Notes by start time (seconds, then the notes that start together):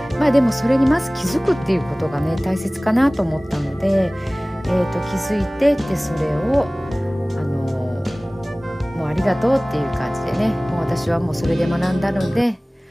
Already playing: C3 A#3 D4 F4 A#4 C5 D5
0.09 C2 C3 F3 G3 A3 C4 F4 A4 C5, kick, closed hi-hat
0.14 A3 F4 A4 C5
0.48 closed hi-hat
0.86 kick, closed hi-hat
1.23 C2 C3 F3 G3 A#3 C4 F4 F#4 A#4, snare
1.27 F4 G4
1.31 G4
1.45 snare
1.62 high tom
1.81 mid tom
2.00 G1, mid tom
2.18 floor tom
2.34 F1 F3 G3 G#3 E4 G4 E5, kick, closed hi-hat
2.39 F4 A4
2.44 A3
2.76 closed hi-hat
3.14 closed hi-hat
3.51 G1, snare, closed hi-hat
3.89 D5, closed hi-hat
4.12 C5
4.27 A1 A4, kick, closed hi-hat
4.63 A#1 A#2 G3 A#3 C4 D4 G4 A#4 C5, kick, closed hi-hat
4.67 D4 G4 A#4
5.02 closed hi-hat
5.23 D5
5.40 D5, kick, closed hi-hat
5.76 D2 D3 F#3 A#3 C4 D4 A#4, snare, closed hi-hat
5.80 F4 F#4 B4 C5
5.86 C5
6.17 closed hi-hat
6.54 F1, kick, closed hi-hat
6.89 G1 G2 F3 A#3 C4 F4 A#4, kick, closed hi-hat
6.94 C5 A5
7.30 closed hi-hat
7.68 closed hi-hat
8.04 A1, snare, closed hi-hat
8.43 D5, closed hi-hat
8.62 C5
8.80 A#1 A#4, kick, closed hi-hat
9.17 C2 C3 F3 A3 C4 F4 A4 C5, kick, closed hi-hat
9.56 closed hi-hat
9.93 kick, closed hi-hat
10.30 C2 A#2 C3 D3 G3 C4 D4 E4 C5, snare
10.37 F4
10.69 high tom
10.88 mid tom
11.06 A#1, mid tom
11.43 C#2 C#3 F3 G#3 C4 C#4 E4 G#4 C5, kick, crash
11.53 F4
11.82 ride, tambourine
12.19 G#1, ride, tambourine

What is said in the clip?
まあでもそれにまず気づくっていうことがね大切かなと思ったのでえーと、気づいてでそれをあのもうありがとうっていう感じでねもう私はもうそれで学んだので